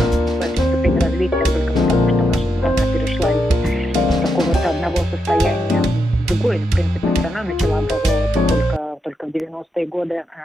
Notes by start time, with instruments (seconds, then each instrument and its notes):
Already playing: upright bass G#1, upright piano A#3 D4
0.00 upright piano F4 A#4
0.11 upright bass D2, hi-hat pedal
0.26 snare
0.41 snare, ride
0.56 upright bass D#2, upright piano C4 C5, kick, snare, ride
0.86 upright piano C#3 F3 G3 A#3, kick
1.00 upright bass C#2, kick, ride
1.32 upright piano C#4 G4 A#4 C#5
1.42 upright bass C2, upright piano A4, kick, hi-hat pedal, ride
1.47 upright piano A#3 D#4 A#4
1.75 upright piano D3 F3 G#3 C4, snare
1.89 upright bass A#1, upright piano A#3 D4 F4 A#4, kick, ride
2.33 upright bass F1, kick, hi-hat pedal, ride
2.62 upright piano C4 C5
2.77 upright bass G#1, kick, hi-hat pedal, ride
3.07 ride
3.21 upright bass A#1, upright piano D4 G#4 A#4 D5, kick, ride
3.50 upright piano A#3 D4 F4 A#4, kick, ride
3.64 upright bass C2, hi-hat pedal
3.94 upright piano D3 F3 G#3 C4 F4 A#4 D5 F5, ride
4.08 upright bass D2, snare
4.25 snare
4.39 snare
4.53 upright bass D#2, upright piano G4 C#5 D#5 G5, kick, crash
4.96 upright bass F2, kick, hi-hat pedal, ride
5.25 upright piano G#4 G#5, ride
5.40 upright bass G2, kick, hi-hat pedal, ride
5.44 upright piano G4 C#5 D#5 G5
5.70 upright piano F3 G#3 C4 D4, ride
5.84 upright bass A#2, kick, ride
6.13 kick
6.28 upright bass G#2, kick, hi-hat pedal, ride
6.72 upright bass F2, kick, ride
7.02 upright piano F3 G#3 C4 D4, muted upright bass stroke
7.15 upright bass D2, kick, ride
7.48 upright piano F4
7.59 upright bass G1, upright piano G#4, kick, hi-hat pedal, ride
7.89 upright piano C5, muted upright bass stroke, ride
8.05 upright bass G#1, upright piano D5, kick, hi-hat pedal, ride
8.34 upright piano F3 G#3 C4 D4 C#5, ride
8.49 upright bass A#1, upright piano C5, kick, ride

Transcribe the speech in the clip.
в эту ступень развития только потому, что наша страна перешла из какого-то одного состояния в другое. Ну, в принципе, страна начала образовываться только, только в 90-е годы э,